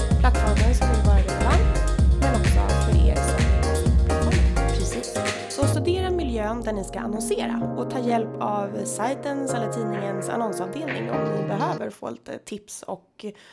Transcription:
Already playing: G#4 C#5 F5
0.00 tambourine
0.11 C2 F4, kick, closed hi-hat, tambourine
0.24 tambourine
0.34 C3 D#4 G#4 C5 F5, open hi-hat, tambourine
0.41 A#4 D#5
0.47 C2, closed hi-hat, tambourine
0.58 G1, kick, clap, closed hi-hat, tambourine
0.70 tambourine
0.81 C2 C3 D#4 G#4 C5 G5, open hi-hat, tambourine
0.94 closed hi-hat, tambourine
1.05 kick, closed hi-hat, tambourine
1.17 cross-stick, clap, tambourine
1.28 C3 D#4 G#4 C5 F5, open hi-hat, tambourine
1.40 C2 C3 D#4 G#4 C5 F5, closed hi-hat, tambourine
1.51 kick, cross-stick, clap, closed hi-hat, tambourine
1.64 G1, tambourine
1.75 D#4 G#4 C5 D#5, open hi-hat, tambourine
1.87 closed hi-hat, tambourine
1.99 C#2, kick, closed hi-hat, tambourine
2.11 tambourine
2.22 C#3 C#4 G#4 C5 F5, open hi-hat, tambourine
2.34 C#2, closed hi-hat, tambourine
2.45 G#1, kick, clap, closed hi-hat, tambourine
2.57 tambourine
2.69 C#2 C#3 C#4 G#4 C5 G#5, open hi-hat, tambourine
2.81 closed hi-hat, tambourine
2.92 kick, closed hi-hat, tambourine
3.04 C#2, tambourine
3.16 C#3 C#4 G#4 C5 F5, open hi-hat, tambourine
3.28 C#3 C#4 G#4 C5 F5, closed hi-hat, tambourine
3.39 D#2, kick, clap, closed hi-hat, tambourine
3.51 tambourine
3.63 D#3 C#4 G4 A#4 C#5, cross-stick, open hi-hat, tambourine
3.75 closed hi-hat, tambourine
3.86 D#2 C5, kick, closed hi-hat, tambourine
3.98 tambourine
4.09 D#3 C#4 G4 A#4 D#5, open hi-hat, tambourine
4.16 F5
4.22 D#2, closed hi-hat, tambourine
4.33 A#1, kick, clap, closed hi-hat, tambourine
4.44 tambourine
4.56 G#1 C#4 G4 A#4 F5, cross-stick, open hi-hat, tambourine
4.68 closed hi-hat, tambourine
4.80 closed hi-hat, tambourine
4.92 cross-stick, clap, tambourine
5.03 open hi-hat, tambourine
5.15 G#2 C4 G4 G#4 D#5, closed hi-hat, tambourine
5.26 cross-stick, clap, closed hi-hat, tambourine
5.39 tambourine
5.50 open hi-hat, tambourine
5.62 G#2 A#2 C#4 G#4 A#4 D#5, closed hi-hat, tambourine
5.74 A#2 A#3 C#4 G#4 A#4, sub drop
5.97 G#4, tambourine
6.10 tambourine
6.20 clap
6.28 C#5
6.44 clap, tambourine
6.56 tambourine
6.68 tambourine
6.91 tambourine
7.03 tambourine
7.14 clap
7.38 tambourine
7.50 tambourine
7.61 C3 D#4 G#4 C5 F5, tambourine
7.75 F4
7.85 D#5, tambourine
7.97 A#4, tambourine
8.08 clap
8.32 tambourine
8.44 tambourine
8.55 tambourine
8.67 clap
8.79 tambourine
8.91 tambourine
9.02 clap, tambourine
9.26 tambourine
9.38 tambourine
9.49 C#3 C#4 G#4 C5 F5, tambourine
9.72 tambourine
9.85 tambourine
9.95 clap, tambourine
10.19 clap, tambourine
10.32 tambourine
10.43 tambourine
10.66 tambourine
10.78 tambourine
10.89 clap, tambourine
11.13 D#3 C#4 G4 A#4 D#5, tambourine
11.20 C5
11.25 tambourine
11.32 G4
11.36 tambourine
11.60 F5, tambourine
11.72 tambourine

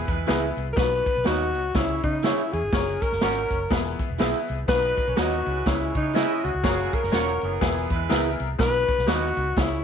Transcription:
Already playing: E3 B3 E4 G#4 B4
0.07 E2 G#3 E4 B4, kick, closed hi-hat, tambourine
0.27 C#2 B3 E4 G#4 B4 E5, snare, closed hi-hat, tambourine
0.57 C2, closed hi-hat, tambourine
0.73 B2 B3 D#4 F#4 A#4 B4
0.77 B1 B4, kick, snare, closed hi-hat, tambourine
1.06 kick, closed hi-hat, tambourine
1.16 B1, closed hi-hat
1.24 D#2 B3 D#4 F#4 B4 C#5 D#5, snare, closed hi-hat, tambourine
1.55 C#2, closed hi-hat, tambourine
1.75 C#2 C#3 C#4 E4 G#4 C#5, kick, snare, closed hi-hat, tambourine
2.03 C#3 D#4, kick, closed hi-hat, tambourine
2.23 C#4 E4 G#4 C#5 E5, snare, closed hi-hat, tambourine
2.53 E2 G#4, closed hi-hat, tambourine
2.63 G1
2.72 F#1 C#4 F#4 A#4 C#5, kick, snare, closed hi-hat, tambourine
3.02 A#4, kick, closed hi-hat, tambourine
3.12 F#1, snare
3.21 G#1 C#4 F#4 A#4 C#5 F#5, snare, closed hi-hat, tambourine
3.51 F#1, kick, closed hi-hat, tambourine
3.71 E1 E3 B3 E4 G#4 B4, kick, snare, closed hi-hat, tambourine
3.99 muted fingered electric bass stroke, kick, closed hi-hat, tambourine
4.10 E1
4.18 B1 B3 E4 G#4 B4 E5, snare, closed hi-hat, tambourine
4.34 closed hi-hat
4.49 C2, closed hi-hat, tambourine
4.68 B1 B2 F#3 B3 D#4 F#4 B4, kick, snare, closed hi-hat, tambourine
4.98 kick, closed hi-hat, tambourine
5.07 B1 C#4 A#4 C#5, closed hi-hat
5.16 D#2 B3 D#4 F#4 B4 C#5 D#5, snare, closed hi-hat, tambourine
5.45 C#2 G#3 E4 B4, closed hi-hat, tambourine
5.66 C#2 C#3 C#4 E4 G#4 C#5, kick, snare, closed hi-hat, tambourine
5.94 C#3 G#3 D#4 E4 C#5, kick, closed hi-hat, tambourine
6.14 G#3 C#4 E4 G#4 C#5 D#5 E5, snare, closed hi-hat, tambourine
6.30 closed hi-hat
6.44 C#2 F#4, closed hi-hat, tambourine
6.54 C#2
6.63 F#1 C#3 A#3 C#4 F#4 G#4 A#4 C#5, kick, snare, closed hi-hat, tambourine
6.93 A#4, kick, closed hi-hat, tambourine
7.03 F#1 F#3 C#4 A#4, snare, closed hi-hat
7.12 E1 A#3 C#4 F#4 A#4 C#5 F#5, snare, closed hi-hat, tambourine
7.41 F#1 E3 B3 G#4, closed hi-hat, tambourine
7.61 E1 E3 B3 E4 G#4 B4, kick, snare, closed hi-hat, tambourine
7.90 E2 G#3 E4 B4, kick, closed hi-hat, tambourine
8.09 C#2 B3 E4 G#4 A#4 B4 E5, snare, closed hi-hat, tambourine
8.40 C2, closed hi-hat, tambourine
8.58 B1 B2 B3 D#4 F#4 B4, kick, snare, closed hi-hat, tambourine
8.88 kick, closed hi-hat, tambourine
8.98 B1, snare
9.07 D#2 B3 D#4 F#4 B4 D#5, snare, closed hi-hat, tambourine
9.37 C#2, closed hi-hat, tambourine
9.57 C#2 C#3 C#4 E4 G#4 C#5, kick, snare, closed hi-hat, tambourine

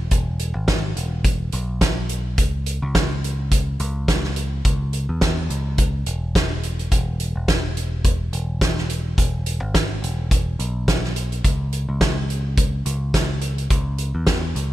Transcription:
0.11 E1, kick, closed hi-hat
0.39 closed hi-hat
0.55 G#1
0.68 kick, snare, closed hi-hat
0.96 E1, closed hi-hat
1.24 kick, closed hi-hat
1.52 B1, closed hi-hat
1.81 kick, snare, closed hi-hat
2.09 closed hi-hat
2.38 C#2, kick, closed hi-hat
2.66 closed hi-hat
2.82 C#2
2.95 kick, snare, closed hi-hat
3.24 closed hi-hat
3.51 kick, closed hi-hat
3.80 C#2, closed hi-hat
4.08 kick, snare, closed hi-hat
4.24 snare
4.36 closed hi-hat
4.65 C#2, kick, closed hi-hat
4.93 closed hi-hat
5.09 E2
5.21 kick, snare, closed hi-hat
5.50 C#2, closed hi-hat
5.78 kick, closed hi-hat
6.06 E1, closed hi-hat
6.35 kick, snare, closed hi-hat
6.63 closed hi-hat
6.79 closed hi-hat
6.92 E1, kick, closed hi-hat
7.20 closed hi-hat
7.36 E1
7.48 kick, snare, closed hi-hat
7.77 closed hi-hat
8.04 kick, closed hi-hat
8.33 E1, closed hi-hat
8.61 kick, snare, closed hi-hat
8.78 snare
8.90 closed hi-hat
9.18 E1, kick, closed hi-hat
9.46 closed hi-hat
9.62 G#1
9.74 kick, snare, closed hi-hat
10.02 E1, closed hi-hat
10.31 kick, closed hi-hat
10.59 B1, closed hi-hat
10.88 kick, snare, closed hi-hat
11.04 snare
11.16 closed hi-hat
11.32 closed hi-hat
11.44 C#2, kick, closed hi-hat
11.73 closed hi-hat
11.89 C#2
12.01 kick, snare, closed hi-hat
12.30 closed hi-hat
12.57 kick, closed hi-hat
12.86 C#2, closed hi-hat
13.14 kick, snare, closed hi-hat
13.41 closed hi-hat
13.58 closed hi-hat
13.70 C#2, kick, closed hi-hat
13.98 closed hi-hat
14.15 E2
14.27 kick, snare, closed hi-hat
14.56 C#2, closed hi-hat

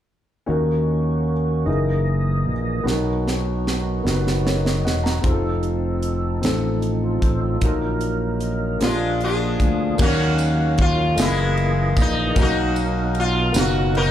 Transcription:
0.46 D#2 D#3 A#3 C#4 D#4 F#4 A#4
1.65 F#1 E3 A#3 D#4 E4 G#4 D#5
1.69 A#4
2.46 A#1
2.83 B1 B2 F#3 B3 D#4 F#4 A#4, snare
3.28 snare
3.67 snare
4.04 F#1 B3 D#4 F#4 A#4, snare
4.14 B4
4.27 snare
4.45 A#4 C#5, snare
4.64 B4 D#5, snare
4.84 E1 D#5 F#5, snare
5.04 F#5 A#5, snare
5.21 F1 F3 C4 D#4 F4 G#4 A4, kick, closed hi-hat
5.32 A4
5.63 closed hi-hat
6.03 closed hi-hat
6.41 A1 C4 D#4 F4 A4, snare, closed hi-hat
6.82 closed hi-hat
7.03 F4 A4
7.22 A1 A4 C5, kick, closed hi-hat
7.41 F4 A4
7.60 A#1 A#2 F#3 A#3 D#4 F#4 A#4, kick, closed hi-hat
7.65 A#4
8.01 closed hi-hat
8.40 closed hi-hat
8.79 A#1 A#2 F3 G#3 A#3 D4 F4 G4 G#4, snare, closed hi-hat
8.83 D4 F4
8.89 G#4
9.21 D4 F4 G#4, closed hi-hat
9.60 D2, kick, closed hi-hat
9.98 D#2 D#3 F#3 A#3 C#4 D#4 F#4, kick, crash, tambourine
10.02 C#4 F#4
10.38 ride, tambourine
10.78 F4, kick, ride
11.16 F#1 E3 A3 E4 G#4 D#5, snare, ride, tambourine
11.21 G#3 A#3 E4
11.57 ride
11.97 A#1, kick, ride, tambourine
12.01 D#4
12.34 B1 B2 F#3 A#3 C#4 D#4 F#4 A#4, kick, ride, tambourine
12.41 A#3 D#4 F#4
12.76 ride, tambourine
13.15 ride
13.20 F4
13.53 F#1 B3 D#4 F#4, snare, ride, tambourine
13.57 F#4 A#4
13.95 D#4 F#4 A#4, ride

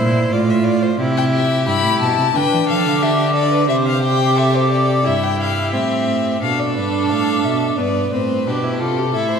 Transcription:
Already playing: A#2 E4 C5
0.32 A2 F4 D5
0.50 E5
0.65 D5
0.83 C5
1.00 C3 E4 G4
1.17 G5
1.34 E5
1.67 G2 E4 B5
1.84 A2
2.02 B2 A5
2.18 C3
2.35 D3 D4 B4 G5
2.52 E3
2.68 F3 A4 F5
2.86 D3
3.02 G4 E5
3.18 G4
3.34 A4 D5
3.52 B4
3.68 C3 G4 C5 E5
3.87 F5
4.04 G5
4.36 A4 E5
4.54 C5
4.72 D5
5.05 G2 E4 G4 E5
5.23 G5
5.41 F5
5.73 A2 C4 E5
6.43 B2 D4 A4 F5
6.59 D5
6.77 G2 B4
7.11 A2 F5
7.45 B2 E5
7.78 G2 B3 B4 D5
8.12 A2 C4 C5
8.47 B2 D4 G4 B4
8.63 E4
8.80 C3 F4 A4
8.98 G4
9.14 A2 E4 A4 E5
9.30 C5

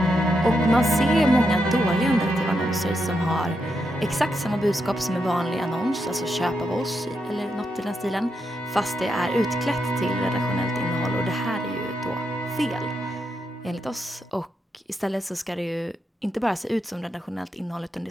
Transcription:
Already playing: D#2 F#3 D#4 B4
0.51 A#3
0.72 G#3
1.63 E2 F#3 G4
2.60 F#2 F#4 A#4
3.10 E3
3.64 B2 C#3 D#4 B4
4.76 B2 F#4
5.94 G#4
7.15 F#4
8.40 B2 D#4 B4

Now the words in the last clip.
Och man ser många dåliga native annonser som har exakt samma budskap som en vanlig annons, alltså köp av oss eller något i den stilen, fast det är utklätt till redaktionellt innehåll och det här är ju då fel enligt oss. Och istället så ska det ju inte bara se ut som redaktionellt innehåll utan det